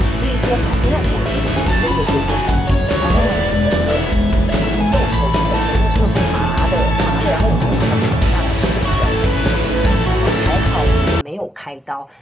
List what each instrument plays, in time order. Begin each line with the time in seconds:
0.01 fingered electric bass A1, steel-string acoustic guitar A2 E3 A3 C#4 A4, kick, closed hi-hat
0.05 steel-string acoustic guitar E4
0.22 fingered electric bass A1, overdriven electric guitar A2 E3, steel-string acoustic guitar A3 C#4 E4, closed hi-hat
0.26 steel-string acoustic guitar A4
0.34 steel-string acoustic guitar A3 C#4 E4 A4
0.43 fingered electric bass A1, steel-string acoustic guitar A2 E3 A3 C#4 E4 A4, snare, closed hi-hat
0.62 fingered electric bass A1, overdriven electric guitar A2 E3, steel-string acoustic guitar A3 C#4 E4 A4, kick, closed hi-hat
0.73 kick
0.83 fingered electric bass E2, overdriven electric guitar A2 F#3, steel-string acoustic guitar A3 C#4 E4 A4, kick, closed hi-hat
0.94 steel-string acoustic guitar A3 C#4 E4 A4
1.04 fingered electric bass A1, overdriven electric guitar A2 F#3, steel-string acoustic guitar A3 C#4 E4 A4, kick, closed hi-hat
1.15 steel-string acoustic guitar A3 C#4 E4 A4
1.24 fingered electric bass A1, steel-string acoustic guitar A2 E3 A3 C#4 E4 A4, overdriven electric guitar G3, lead electric guitar E5, snare
1.35 snare
1.46 fingered electric bass E1, overdriven electric guitar A2 E3, steel-string acoustic guitar A3 C#4 E4 A4, snare
1.56 steel-string acoustic guitar C#4 E4 A4, lead electric guitar G#5, snare
1.61 steel-string acoustic guitar A3
1.66 fingered electric bass F#1, steel-string acoustic guitar F#2 C#3 F#3 A3, tonewheel organ C#4 F#4 A4 C#5, lead electric guitar A5, kick, crash
1.71 steel-string acoustic guitar C#4 A4
1.77 steel-string acoustic guitar F#3 A3 C#4 A4
1.87 fingered electric bass F#1, overdriven electric guitar F#2 C#3, lead electric guitar B5, crash
1.98 steel-string acoustic guitar F#3 A3 C#4 A4
2.07 fingered electric bass F#1, steel-string acoustic guitar F#2 C#3 F#3 A3, lead electric guitar A5, snare, clap, crash
2.11 steel-string acoustic guitar C#4 A4
2.28 overdriven electric guitar F#2 C#3, steel-string acoustic guitar F#3 A3 C#4, lead electric guitar G#5, crash
2.32 steel-string acoustic guitar A4
2.48 fingered electric bass F#1, overdriven electric guitar F#2 C#3, lead electric guitar F#5, kick, crash
2.67 fingered electric bass F#2, overdriven electric guitar F#2 C#3, steel-string acoustic guitar F#3 A3 C#4, lead electric guitar C#5, kick, crash
2.72 steel-string acoustic guitar A4
2.89 fingered electric bass C#2, steel-string acoustic guitar F#2 C#3 F#3 A3 C#4 A4, lead electric guitar C#5, snare, clap, crash
3.01 steel-string acoustic guitar F#3 A3 C#4 A4
3.10 fingered electric bass E1, steel-string acoustic guitar E3 B3 E4 G#4, overdriven electric guitar G#3, tonewheel organ B3 E4 G#4 B4, kick, crash
3.18 steel-string acoustic guitar B3 E4 G#4, lead electric guitar D5
3.30 fingered electric bass E1, steel-string acoustic guitar E3 B3 E4 G#4, overdriven electric guitar G#3, crash
3.40 steel-string acoustic guitar B3 E4 G#4
3.49 fingered electric bass E1, overdriven electric guitar E3 G#3, lead electric guitar D5, snare, crash
3.61 steel-string acoustic guitar B3 E4 G#4
3.72 fingered electric bass E1, steel-string acoustic guitar E3 B3 E4 G#4, overdriven electric guitar G#3, snare, clap, crash
3.89 steel-string acoustic guitar E3, overdriven electric guitar G#3, lead electric guitar E5
3.93 steel-string acoustic guitar B3 E4 G#4, crash
4.10 fingered electric bass E1, overdriven electric guitar E3 G#3, kick, crash
4.32 fingered electric bass E1, steel-string acoustic guitar E3 B3 E4 G#4, overdriven electric guitar G#3, kick, crash
4.50 fingered electric bass G#1, steel-string acoustic guitar E3, overdriven electric guitar G#3, lead electric guitar E5, clap, crash
4.54 steel-string acoustic guitar B3 E4 G#4, snare
4.64 steel-string acoustic guitar B3 E4 G#4
4.74 steel-string acoustic guitar E3 B3 E4 G#4, overdriven electric guitar G#3, crash
4.80 lead electric guitar G#5
4.86 steel-string acoustic guitar B3 E4 G#4
4.93 fingered electric bass A1, steel-string acoustic guitar A2 E3 A3, tonewheel organ C#4 E4 A4 C#5, lead electric guitar A5, kick, crash
4.97 steel-string acoustic guitar C#4 E4 A4
5.04 steel-string acoustic guitar A3 C#4 E4 A4
5.13 fingered electric bass A1, overdriven electric guitar A2 E3, lead electric guitar B5, crash
5.26 steel-string acoustic guitar A3 C#4 E4 A4
5.33 fingered electric bass A1, steel-string acoustic guitar A2 E3 A3 C#4, snare, clap, crash
5.38 steel-string acoustic guitar E4 A4
5.54 overdriven electric guitar A2 E3, steel-string acoustic guitar A3 C#4, lead electric guitar A5, crash
5.58 steel-string acoustic guitar E4 A4
5.75 fingered electric bass A1, overdriven electric guitar A2 E3, kick, crash
5.95 overdriven electric guitar A2 E3, fingered electric bass A2, steel-string acoustic guitar A3 C#4, kick, crash
5.99 steel-string acoustic guitar E4 A4
6.16 fingered electric bass E1, steel-string acoustic guitar A2 E3 A3 C#4 E4, lead electric guitar G#5, snare, clap, crash
6.20 steel-string acoustic guitar A4
6.27 steel-string acoustic guitar A3 C#4 E4 A4
6.36 overdriven electric guitar A2 E3, steel-string acoustic guitar A3 C#4, lead electric guitar A5, crash
6.40 steel-string acoustic guitar E4 A4
6.48 steel-string acoustic guitar A3 C#4 E4 A4
6.58 fingered electric bass A1, steel-string acoustic guitar A2 E3 A3 C#4 E4 A4, kick, crash
6.68 steel-string acoustic guitar C#4 E4 A4
6.72 steel-string acoustic guitar A3
6.78 fingered electric bass A1, overdriven electric guitar A2 E3, snare, crash
6.88 steel-string acoustic guitar A3 C#4 E4 A4
6.97 fingered electric bass A1, steel-string acoustic guitar A2 E3 A3 C#4 E4 A4, snare, clap, crash
7.19 overdriven electric guitar A2 E3, steel-string acoustic guitar A3 C#4 E4 A4, clap, crash
7.27 lead electric guitar G#5
7.40 fingered electric bass A1, overdriven electric guitar A2 E3, kick, high tom
7.50 high tom
7.59 fingered electric bass A1, overdriven electric guitar A2 E3, steel-string acoustic guitar A3 C#4 E4 A4, mid tom
7.72 snare
7.80 steel-string acoustic guitar A2 E3 A3 C#4 E4 A4, fingered electric bass A2, snare, clap
7.90 tonewheel organ A3 B3, steel-string acoustic guitar C#4 E4 A4, mid tom
7.95 steel-string acoustic guitar A3, tonewheel organ C4
7.99 overdriven electric guitar A2 E3, steel-string acoustic guitar A3 C#4 E4 A4, tonewheel organ D4 E4, snare
8.04 tonewheel organ F4 G4
8.10 steel-string acoustic guitar A3 C#4 E4 A4, tonewheel organ A4 B4, floor tom
8.15 tonewheel organ C5 D5
8.20 fingered electric bass A1, steel-string acoustic guitar A2 E3 A3 C#4 E4 A4, tonewheel organ C#4 E4 A4 C#5, kick, crash
8.30 steel-string acoustic guitar A3 C#4 E4 A4
8.42 overdriven electric guitar A3 C#4 E4, crash
8.51 steel-string acoustic guitar A3 C#4 E4 A4
8.63 fingered electric bass A1, steel-string acoustic guitar A2 E3 A3 C#4 E4 A4, snare, clap, crash
8.83 fingered electric bass A1, overdriven electric guitar A2 E3, steel-string acoustic guitar A3 C#4 E4, lead electric guitar F#4, kick, crash
8.87 steel-string acoustic guitar A4
8.93 kick
9.02 fingered electric bass A1, overdriven electric guitar E3 A3 C#4 E4, lead electric guitar A4, kick, clap, crash
9.14 steel-string acoustic guitar A3 C#4 E4 A4
9.23 fingered electric bass A1, steel-string acoustic guitar A3 C#4 E4 A4, lead electric guitar B4, kick, crash
9.33 steel-string acoustic guitar A3 C#4 E4 A4
9.43 fingered electric bass A1, steel-string acoustic guitar A2 E3 A3 C#4 E4 A4, snare, clap, crash
9.53 steel-string acoustic guitar A3 C#4 E4 A4
9.64 fingered electric bass A1, overdriven electric guitar A3 C#4 E4, crash
9.74 steel-string acoustic guitar A3 C#4 E4 A4
9.83 fingered electric bass A1, steel-string acoustic guitar A2 E3 A3 C#4 E4 A4, lead electric guitar A4, kick, crash
9.93 steel-string acoustic guitar A3 C#4 E4 A4
10.05 fingered electric bass A1, overdriven electric guitar A3 C#4 E4, lead electric guitar F#4, crash
10.14 steel-string acoustic guitar A3 C#4 E4 A4
10.23 steel-string acoustic guitar A2 E3 A3 C#4 E4 A4, fingered electric bass A2, snare, clap, crash
10.27 lead electric guitar A4
10.44 fingered electric bass A1, steel-string acoustic guitar A3 C#4 E4 A4, lead electric guitar A4, kick, crash
10.48 overdriven electric guitar A2 E3
10.56 kick
10.65 fingered electric bass A1, overdriven electric guitar E3 A3 C#4 E4, kick, clap, crash
10.75 steel-string acoustic guitar A3 C#4 E4 A4
10.85 fingered electric bass E2, steel-string acoustic guitar A3 C#4 E4 A4, kick, crash
10.90 overdriven electric guitar A3
11.06 fingered electric bass E2, steel-string acoustic guitar A2 E3 A3 C#4 E4 A4, snare, clap, crash
11.15 steel-string acoustic guitar C#4 E4 A4